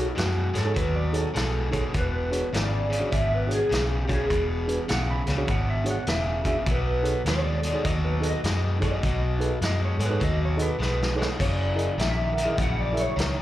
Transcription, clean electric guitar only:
Already playing: F#4
1.97 B4
2.54 D5
3.12 E5
3.34 B4
3.53 G#4
4.04 G4
4.12 G#4
6.71 B4
7.27 D5
7.84 D#5
8.04 B4
8.25 D#5
8.83 D#5
11.40 D5
12.00 E5
12.60 F#5
12.80 D5
12.99 C#5

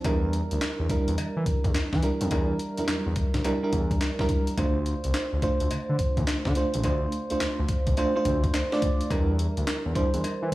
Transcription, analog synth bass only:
0.05 E2
0.52 D2
0.79 E2
1.08 E2
1.18 E3
1.36 E3
1.64 E2
1.93 E3
2.21 F2
2.31 E2
2.78 E2
2.88 E2
3.06 E2
3.34 D2
3.73 E2
4.58 D2
5.05 C2
5.33 D2
5.61 D2
5.71 D3
5.89 D3
6.17 D2
6.46 D3
6.74 A1
6.84 D2
7.31 D2
7.41 D2
7.59 D2
7.87 C2
8.25 D2
9.11 E2
9.57 D2
9.85 E2
10.14 E2
10.24 E3
10.42 E3

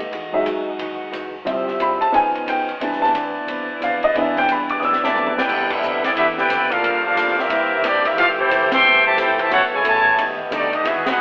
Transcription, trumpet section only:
5.03 G4 D5 E5 A5
5.36 E4 B4 D5 G5
5.70 D4 G4 B4 E5
6.04 B3 E4 G4 D5
6.16 D4 G4 B4 E5
6.38 E4 B4 D5 G5
6.70 D4 A4 A#4 F5
7.05 D4 A4 A#4 F5
7.38 C4 G4 A#4 E5
7.84 A#3 E4 G4 D5
8.06 C4 G4 A#4 E5
8.18 C4 G4 A4 F5
8.39 E4 A4 C5 G5
8.72 A4 E5 G5 C6
9.06 G4 C5 E5 A5
9.19 E4 A4 C5 G5
9.40 G4 C5 E5 A5
9.52 E4 A4 C#5 F#5
9.73 E4 A4 C#5 G#5
9.86 E4 C#5 G#5 A5
10.53 A3 D#4 G4 D5
10.74 A3 D4 G4 D#5
10.86 B3 F#4 G#4 E5
11.09 D#4 G#4 B4 F#5

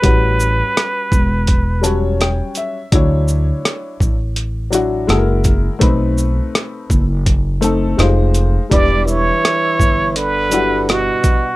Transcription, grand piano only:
0.02 G3 C#4 F#4 B4
1.81 F#3 G3 C#4 A5
1.86 C#5
2.21 G5
2.57 E5
2.92 F#3 D4 E4 C#5
4.70 F#3 D4 E4 F#4
5.07 G#3 E4 F#4 A4
5.17 A#4
5.79 A3 C4 D#4 B4
7.61 A3 C4 D#4 A4
7.97 G3 D#4 F4 C5
8.03 G#3
8.69 G3 D4 E4 B4
10.50 F#3 D4 E4 F#4
10.56 G3

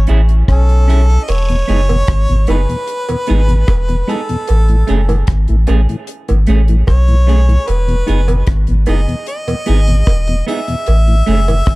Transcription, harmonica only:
0.52 A4
1.24 D#5
1.31 C#5
2.50 B4
4.10 A4
6.89 C#5
7.68 B4
8.88 D#5
9.28 D#5
10.48 E5

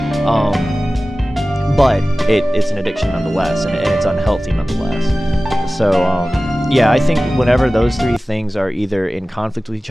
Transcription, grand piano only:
Already playing: F5
0.11 D5
0.53 F#5
1.36 F5
2.19 D5
2.96 D#5
3.02 E5
3.43 D5
3.85 D5
5.45 A5
5.51 G5
5.94 F5
6.34 F5
6.77 D5
7.18 F#5
7.59 F#5
7.99 F5

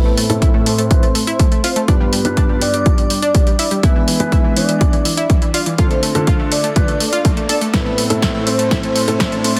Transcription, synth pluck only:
0.05 A3
0.17 A3
0.30 A3
0.42 E4
0.54 A3
0.66 A3
0.78 A3
1.03 A3
1.15 A3
1.27 E4
1.40 A3
1.52 A3
1.64 F4
1.76 A3
1.88 D4
2.00 G3
2.13 G3
2.25 G3
2.37 D4
2.49 G3
2.61 G3
2.74 G3
2.98 G3
3.10 G3
3.22 D4
3.35 G3
3.47 G3
3.59 E4
3.71 G3
3.83 E4
3.96 E3
4.08 E3
4.20 E3
4.32 E4
4.44 E3
4.57 E3
4.69 E3
4.93 E3
5.05 E3
5.17 E4
5.30 E3
5.42 E3
5.54 F4
5.66 E3
5.78 F4
5.91 A3
6.03 A3
6.15 A3
6.27 F4
6.39 A3
6.52 A3
6.64 A3
6.88 A3
7.00 A3
7.13 F4
7.25 A3
7.37 A3
7.49 A4
7.61 A3
7.74 E4
7.86 A3
7.98 A3
8.10 A3
8.22 E4
8.35 A3
8.47 A3
8.59 A3
8.71 E4
8.83 A3
8.95 A3
9.08 A3
9.20 E4
9.32 A3
9.44 A3

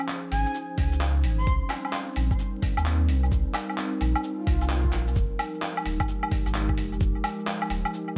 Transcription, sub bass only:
0.31 G#1
0.78 C#2
1.23 G#1
1.47 C2
2.16 A#1
2.77 D#2
3.09 C2
3.31 C2
4.01 A#1
4.47 C2
4.93 A#1
5.08 C2
5.16 F1
5.85 D#1
6.46 G#1
6.78 F1
7.01 F1
7.70 D#1

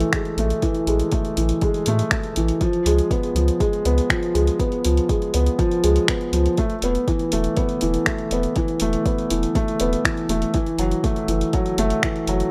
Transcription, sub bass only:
0.37 A1
0.87 A1
1.37 A1
1.87 A2
2.36 A1
2.86 C#2
3.35 C#2
3.85 C#2
4.35 C#2
4.85 C#2
5.34 C#2
5.84 C#2
6.32 C#2
6.82 E1
7.33 E1
7.83 E1
8.31 E1
8.81 E1
9.31 E1
9.80 E1
10.29 E1
10.78 F#1
11.28 F#1
11.78 F#1
12.27 F#1

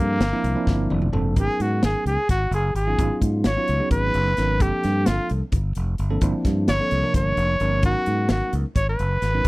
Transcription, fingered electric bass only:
Already playing: G2
0.20 G1
0.44 C2
0.67 G1
0.91 F1
1.14 F1
1.37 G#1
1.60 G#2
1.84 G#1
2.05 C#2
2.29 G#1
2.51 F#1
2.75 G#1
2.99 G#1
3.21 G#2
3.45 G#1
3.69 C#2
3.90 G#1
4.15 F#1
4.38 G#1
4.60 G1
4.85 G2
5.08 G1
5.31 C2
5.52 G1
5.77 F1
5.99 G1
6.21 G1
6.45 G2
6.69 G1
6.92 C2
7.14 G1
7.37 F1
7.61 G1
7.83 G#1
8.07 G#2
8.30 G#1
8.53 C#2
8.75 G#1
9.00 F#1
9.22 G#1
9.44 G#1

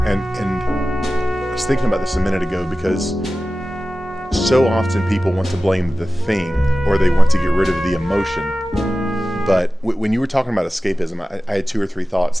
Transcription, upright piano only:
0.67 A3 C#4 D4
0.72 F#4
1.05 A4
1.41 B4
1.76 C#5
2.85 G#3 B3 D4
2.90 F#4
4.31 A#2 G#3
4.35 C#4 F4
8.72 G#3 A#3 C#4
8.77 E4

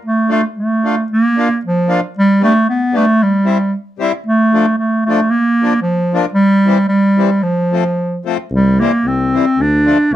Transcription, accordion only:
0.29 A3 D4 F4
0.84 A3 D4 F4
1.37 A#3 D4 F4
1.87 A#3 D4 F4
2.40 G3 B3 D4
2.93 G3 B3 D4
3.45 G3 C4 E4
3.99 G3 C4 E4
4.53 F3 A3 D4
5.08 F3 A3 D4
5.62 F3 A#3 D4
6.13 F3 A#3 D4
6.66 E3 G3 C4
7.17 E3 G3 C4
7.72 F3 A3 C4
8.25 F3 A3 C4
8.80 E3 G3 C4
9.33 E3 G3 C4
9.85 F3 A3 D4

